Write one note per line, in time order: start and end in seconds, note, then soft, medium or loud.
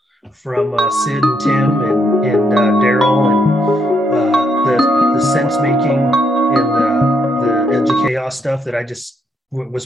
0.56 4.08 G#3 medium
0.56 8.08 D#4 medium
0.56 4.08 D#4 medium
0.56 4.08 F#4 medium
0.56 4.08 G#4 medium
0.56 1.89 G#4 loud
0.56 5.86 C#5 medium
0.56 8.08 C#5 medium
0.56 8.08 F5 medium
0.78 1.20 C#6 medium
1.23 2.56 D#4 medium
1.23 1.86 D#6 medium
1.45 2.79 C#4 medium
1.68 3.01 D#3 medium
1.90 2.33 G#4 medium
2.13 3.46 F#4 medium
2.34 3.67 G#4 loud
2.57 2.98 C#6 medium
3.01 4.12 D#4 medium
3.01 3.64 B5 medium
3.23 4.12 C#4 medium
3.45 4.12 D#3 medium
3.68 4.12 G#4 loud
3.90 4.12 F#4 medium
4.12 7.64 B3 medium
4.12 8.08 D#4 medium
4.12 7.64 B4 medium
4.12 5.44 C#5 loud
4.34 4.76 C#6 medium
4.79 6.12 C#4 medium
4.79 5.42 D#6 medium
5.01 6.34 B3 medium
5.23 6.56 C#3 medium
5.46 5.89 C#5 medium
5.68 7.01 F4 medium
5.90 7.23 C#5 loud
5.90 7.66 D#5 medium
6.13 6.54 C#6 medium
6.56 7.68 C#4 medium
6.56 7.63 D#6 medium
6.79 7.68 B3 medium
7.01 7.68 C#3 medium
7.24 7.68 C#5 medium
7.45 7.68 F4 medium
7.68 8.08 G#3 medium
7.68 8.08 F#4 medium
7.68 8.08 G#4 medium
7.68 8.08 G#4 loud
7.68 8.08 C#5 medium
7.90 8.08 C#6 medium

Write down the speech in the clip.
from uh, Sid and Tim and and uh, Daryl and uh, the the sense making and the the edge chaos stuff that I just was